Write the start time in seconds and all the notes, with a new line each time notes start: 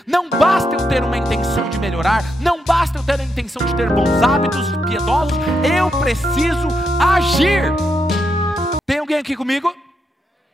0.31 F3 A#3 C#4 F4 G4, open hi-hat
0.78 C2, closed hi-hat
1.25 open hi-hat
1.57 F3 A#3 C#4
1.72 C2, closed hi-hat
2.03 open hi-hat
2.19 open hi-hat
2.66 C2, closed hi-hat
2.97 open hi-hat
3.12 open hi-hat
3.59 C2 E3 A#3 C#4 F4, closed hi-hat
3.89 F2 G#3 C4 D#4 G4
4.05 F2 A#4, open hi-hat
4.36 G#4
4.52 F#2 G4, closed hi-hat
4.73 D#4
4.83 F4
4.99 C2, open hi-hat
5.21 D4
5.29 D#4, kick, ride
5.46 F2 D#3 G#3 C4
5.77 open hi-hat
5.92 A#1 C#4, open hi-hat
6.24 F4
6.39 closed hi-hat
6.69 open hi-hat
6.86 C#2, open hi-hat
7.32 F3 G#3 C#4, closed hi-hat
7.64 D#4
7.78 F2, open hi-hat
8.09 G#4, snare, ride
8.56 F2 F4, open hi-hat
8.72 C2 D#4, open hi-hat